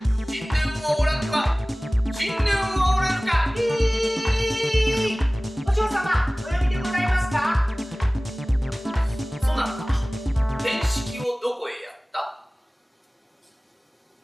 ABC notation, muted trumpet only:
X:1
M:4/4
L:1/16
Q:"Swing 16ths" 1/4=128
K:Am
V:1 name="Muted trumpet"
z8 z3 E E z3 | z3 E4 z8 D | D z12 z3 | z16 |
z8 z3 E E z3 | C z6 z A,6 z2 |]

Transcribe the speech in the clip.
陳年はおらぬか？新年はおらぬか。お嬢様、お呼びでございますか？そなた、天式をどこへやった